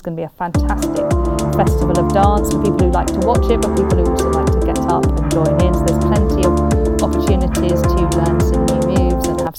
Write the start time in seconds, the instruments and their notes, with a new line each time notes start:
0.54 double bass section D2, felt piano D4, kick, closed hi-hat
0.69 closed hi-hat
0.82 felt piano E4, closed hi-hat
0.96 felt piano D5, closed hi-hat
1.10 felt piano F4, kick, closed hi-hat
1.25 felt piano E4, closed hi-hat
1.39 closed hi-hat
1.53 felt piano F4, closed hi-hat
1.66 felt piano A4, kick, closed hi-hat
1.80 felt piano D4, closed hi-hat
1.95 felt piano F4, closed hi-hat
2.10 closed hi-hat
2.23 felt piano A4, kick, closed hi-hat
2.37 felt piano E4, closed hi-hat
2.50 felt piano D4, closed hi-hat
2.65 felt piano F4, closed hi-hat
2.79 double bass section D2, felt piano C4, kick, closed hi-hat
2.93 closed hi-hat
3.07 felt piano E4, closed hi-hat
3.21 felt piano C5, closed hi-hat
3.35 felt piano G4, kick, closed hi-hat
3.49 felt piano E4, closed hi-hat
3.63 closed hi-hat
3.77 felt piano G4, closed hi-hat
3.90 felt piano A4, kick, closed hi-hat
4.05 felt piano C4, closed hi-hat
4.19 felt piano G4, closed hi-hat
4.33 closed hi-hat
4.47 felt piano A4, kick, closed hi-hat
4.62 felt piano E4, closed hi-hat
4.75 felt piano C4, closed hi-hat
4.89 felt piano G4, closed hi-hat
5.03 double bass section D2, felt piano D4, kick, closed hi-hat
5.17 closed hi-hat
5.31 felt piano E4, closed hi-hat
5.45 felt piano D5, closed hi-hat
5.59 felt piano F4, kick, closed hi-hat
5.74 felt piano E4, closed hi-hat
5.88 closed hi-hat
6.01 felt piano F4, closed hi-hat
6.16 felt piano A4, kick, closed hi-hat
6.30 felt piano D4, closed hi-hat
6.43 felt piano F4, closed hi-hat
6.57 closed hi-hat
6.71 felt piano A4, kick, closed hi-hat
6.85 felt piano E4, closed hi-hat
6.99 felt piano D4, closed hi-hat
7.13 felt piano F4, closed hi-hat
7.27 double bass section D2, felt piano C4, kick, closed hi-hat
7.41 closed hi-hat
7.55 felt piano E4, closed hi-hat
7.69 felt piano C5, closed hi-hat
7.84 felt piano F4, kick, closed hi-hat
7.97 felt piano E4, closed hi-hat
8.12 closed hi-hat
8.26 felt piano F4, closed hi-hat
8.40 felt piano A4, kick, closed hi-hat
8.54 felt piano C4, closed hi-hat
8.68 felt piano C5, closed hi-hat
8.82 closed hi-hat
8.96 felt piano C4, kick, closed hi-hat
9.10 felt piano C4, closed hi-hat
9.24 felt piano F4, closed hi-hat
9.38 felt piano C5, closed hi-hat